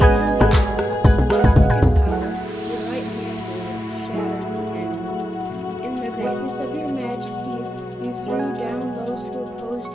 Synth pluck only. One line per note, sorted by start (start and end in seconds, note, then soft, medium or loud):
0.01 0.12 B4 loud
0.01 0.12 F#5 medium
0.01 0.12 G#5 loud
0.40 0.50 B4 medium
0.40 0.51 F#5 medium
0.40 0.51 G#5 medium
1.04 1.41 B4 loud
1.04 1.41 F#5 medium
1.04 1.41 G#5 loud
1.44 1.54 B4 medium
1.44 1.54 F#5 medium
1.44 1.54 G#5 medium
1.70 1.80 B4 medium
1.70 1.80 F#5 medium
1.70 1.80 G#5 medium